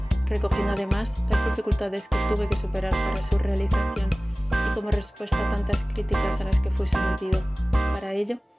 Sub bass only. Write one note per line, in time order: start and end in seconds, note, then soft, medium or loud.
0.12 0.46 C2 loud
0.52 0.73 A#1 medium
0.92 1.13 G1 medium
1.16 1.30 A#1 medium
1.33 1.53 C2 medium
2.12 2.47 A#1 medium
2.52 2.87 G1 loud
2.91 3.26 G1 medium
3.32 3.88 C2 medium
3.97 4.11 A#1 medium
4.37 4.51 G1 medium
4.53 4.74 A#1 medium
5.33 5.67 A#1 medium
5.73 6.08 G1 loud
6.13 6.47 G1 medium
6.53 6.87 C2 loud
6.93 7.14 A#1 medium
7.33 7.54 G1 medium
7.58 7.71 A#1 medium
7.73 7.94 C2 medium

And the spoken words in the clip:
recogiendo además las dificultades que tuve que superar para su realización y como respuesta a tantas críticas a las que fui sometido. Para ello,